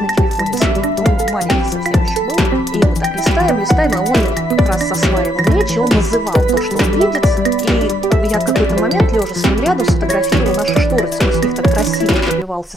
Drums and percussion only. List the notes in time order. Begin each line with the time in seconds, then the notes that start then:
0.09 closed hi-hat, claves
0.17 kick, closed hi-hat
0.31 closed hi-hat
0.33 closed hi-hat
0.35 closed hi-hat
0.37 closed hi-hat
0.39 closed hi-hat, claves
0.46 closed hi-hat
0.53 closed hi-hat, cabasa
0.57 closed hi-hat
0.61 kick, snare, closed hi-hat
0.75 closed hi-hat
0.84 closed hi-hat, claves
0.97 closed hi-hat
1.06 kick, closed hi-hat
1.19 closed hi-hat, cabasa
1.28 closed hi-hat, claves
1.41 closed hi-hat, cabasa
1.50 kick, snare, closed hi-hat, claves
1.68 closed hi-hat
1.72 closed hi-hat
1.86 closed hi-hat, claves
1.94 kick, closed hi-hat
2.08 closed hi-hat, claves
2.16 closed hi-hat
2.30 closed hi-hat
2.34 closed hi-hat
2.38 kick, snare, closed hi-hat
2.45 closed hi-hat
2.67 closed hi-hat
2.74 closed hi-hat
2.82 kick, closed hi-hat
2.96 closed hi-hat, cabasa
3.04 closed hi-hat, claves
3.18 closed hi-hat, cabasa
3.24 kick, snare, closed hi-hat
3.26 closed hi-hat, claves
3.31 closed hi-hat
3.40 closed hi-hat
3.48 closed hi-hat
3.70 kick, closed hi-hat
3.84 closed hi-hat
3.90 closed hi-hat
3.93 closed hi-hat, claves
4.06 closed hi-hat, cabasa
4.14 kick, snare, closed hi-hat
4.17 closed hi-hat
4.23 closed hi-hat
4.25 closed hi-hat
4.28 closed hi-hat
4.37 closed hi-hat, claves
4.50 closed hi-hat
4.59 kick, closed hi-hat
4.66 closed hi-hat
4.72 closed hi-hat, cabasa
4.81 closed hi-hat, claves
4.94 cabasa
5.03 kick, snare, closed hi-hat, claves
5.17 closed hi-hat
5.25 closed hi-hat
5.39 closed hi-hat, claves
5.44 kick, closed hi-hat, claves
5.47 closed hi-hat, claves
5.51 closed hi-hat, claves
5.54 claves
5.61 closed hi-hat, claves
5.69 closed hi-hat
5.87 closed hi-hat
5.91 kick, snare, closed hi-hat
6.05 closed hi-hat
6.13 closed hi-hat
6.27 closed hi-hat
6.32 kick, closed hi-hat
6.35 closed hi-hat
6.40 closed hi-hat
6.43 closed hi-hat
6.49 closed hi-hat, cabasa
6.57 closed hi-hat, claves
6.71 closed hi-hat, cabasa
6.76 kick, snare, closed hi-hat, cabasa, claves
6.84 cabasa
6.93 closed hi-hat
7.01 closed hi-hat
7.15 closed hi-hat, claves
7.23 kick, closed hi-hat
7.37 closed hi-hat
7.45 closed hi-hat, claves
7.52 closed hi-hat
7.59 closed hi-hat, cabasa
7.63 closed hi-hat
7.67 kick, snare, closed hi-hat
7.81 closed hi-hat
7.90 closed hi-hat
8.03 closed hi-hat
8.12 kick, closed hi-hat
8.25 closed hi-hat
8.29 cabasa
8.34 closed hi-hat, claves
8.41 closed hi-hat
8.47 cabasa
8.56 kick, snare, closed hi-hat, claves
8.69 closed hi-hat
8.78 closed hi-hat
8.91 closed hi-hat, claves
9.00 kick
9.13 closed hi-hat
9.19 closed hi-hat
9.22 closed hi-hat
9.26 closed hi-hat
9.29 closed hi-hat
9.35 closed hi-hat
9.37 closed hi-hat
9.39 closed hi-hat
9.41 closed hi-hat
9.42 kick, snare, closed hi-hat
9.44 closed hi-hat
9.58 closed hi-hat
9.66 closed hi-hat
9.80 closed hi-hat
9.88 kick, closed hi-hat
10.10 closed hi-hat, cabasa, claves
10.24 closed hi-hat, cabasa
10.29 kick, snare, closed hi-hat
10.32 closed hi-hat, claves
10.37 closed hi-hat
10.46 closed hi-hat
10.48 closed hi-hat
10.49 closed hi-hat
10.51 closed hi-hat
10.53 closed hi-hat
10.54 closed hi-hat
10.59 closed hi-hat
10.62 closed hi-hat
10.68 closed hi-hat, claves
10.74 kick, closed hi-hat
10.76 closed hi-hat
10.90 closed hi-hat
10.98 closed hi-hat, claves
11.12 closed hi-hat, cabasa
11.20 kick, snare, closed hi-hat
11.34 closed hi-hat
11.43 closed hi-hat, claves
11.56 closed hi-hat
11.65 kick, closed hi-hat
11.68 closed hi-hat
11.71 closed hi-hat
11.75 closed hi-hat
11.78 closed hi-hat, cabasa
11.80 closed hi-hat
11.82 closed hi-hat
11.85 closed hi-hat
11.87 closed hi-hat
11.93 cabasa, claves
12.00 closed hi-hat
12.06 kick, snare, closed hi-hat
12.09 closed hi-hat
12.13 snare, closed hi-hat
12.22 snare
12.27 snare
12.31 closed hi-hat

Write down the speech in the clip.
на телефоне с ним. Он маленький совсем еще был. И мы так листаем, листаем, а он как раз осваивал речь, и он называл то, что он видит. И я какой-то момент, лежа с ним рядом, сфотографировал наши шторы, сквозь них так красиво пробивался